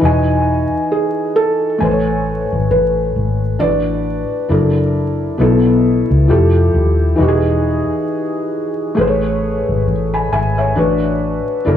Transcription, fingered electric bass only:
0.02 0.65 E1 loud
1.82 2.44 A1 loud
2.52 2.69 G#1 medium
2.71 3.10 A1 loud
3.16 3.55 G#1 medium
3.61 4.23 A1 loud
4.50 5.29 F#1 loud
5.40 6.02 B1 medium
6.10 6.27 C#2 medium
6.29 6.69 F1 loud
6.74 7.13 D#1 loud
7.19 7.81 E1 loud
8.98 9.60 A1 loud
9.69 9.85 G#1 medium
9.87 10.27 A1 loud
10.32 10.72 G#1 medium
10.77 11.39 A1 loud
11.67 11.76 F#1 loud

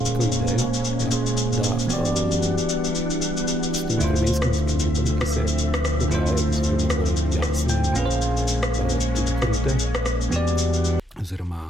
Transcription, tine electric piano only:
0.00 1.06 A#2 medium
0.00 1.07 A#3 medium
0.00 1.08 C#4 medium
0.00 1.09 G#4 medium
0.00 1.10 C5 medium
0.00 1.92 F5 medium
1.10 1.89 A#2 medium
1.10 1.90 A#3 medium
1.10 1.90 C#4 medium
1.10 1.91 G#4 medium
1.10 1.91 C5 medium
1.87 3.95 E3 medium
1.87 3.96 B3 medium
1.87 3.96 F#4 medium
1.92 3.97 G4 medium
1.92 3.98 D5 medium
3.97 6.05 D3 medium
3.97 6.06 A3 medium
3.97 6.07 E4 medium
4.03 6.08 F4 medium
4.03 6.09 C5 medium
6.08 7.90 D3 medium
6.08 7.91 A3 medium
6.08 7.92 E4 medium
6.13 7.93 F4 medium
6.13 7.93 C5 medium
7.69 7.94 G5 medium
7.92 10.00 A#2 medium
7.92 10.01 A#3 medium
7.92 10.02 C#4 medium
7.92 8.20 F5 medium
7.97 10.03 G#4 medium
7.97 8.04 B4 medium
8.05 10.07 C5 medium
10.29 11.00 E3 medium
10.29 11.00 B3 medium
10.29 11.00 F#4 medium
10.34 11.00 G4 medium
10.34 11.00 D5 medium

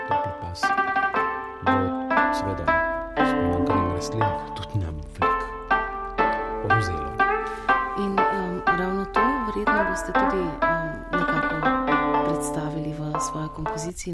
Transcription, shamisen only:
0.00 0.11 C4 soft
0.11 1.14 D4 medium
1.14 1.66 C4 medium
1.66 2.17 A3 medium
2.17 3.18 D4 medium
3.70 4.21 C4 medium
4.21 5.21 D4 medium
5.22 5.70 C4 medium
5.71 6.20 A3 medium
6.20 7.20 D4 medium
7.69 8.17 C4 medium
8.18 9.16 D4 medium
9.16 9.66 C4 medium
9.67 10.15 A3 medium
10.15 11.13 D4 medium
11.63 12.13 C4 medium
12.14 13.14 D4 medium
13.14 13.66 C4 medium
13.66 13.90 A3 medium

